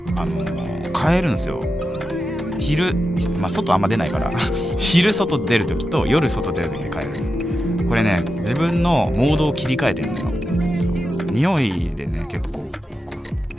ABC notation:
X:1
M:12/8
L:1/8
Q:3/8=127
K:F
V:1 name="Kalimba"
z G d2 F c2 c e2 d c- | c E B,2 D A2 F A2 G F- | F c g2 B f2 G B2 A G- | G c g2 B f2 D F2 E D- |
D G d2 F c2 c e2 d c- | c E B,2 D A2 F A2 G F |]
V:2 name="Kalimba"
F,2 z C2 z C2 z G2 z | D,2 z A,2 z F,2 z C2 z | B,2 z F2 z G,2 z D2 z | B,2 z F2 z D,2 z A,2 z |
F,2 z C2 z C2 z G2 z | D,2 z A,2 z F,2 z C2 z |]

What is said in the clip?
あのー買えるんですよ。昼まあ外あんま出ないから。昼外出るときと夜外出るときで買える。これね自分のモードを切り替えてんのよ。そう。匂いでね結構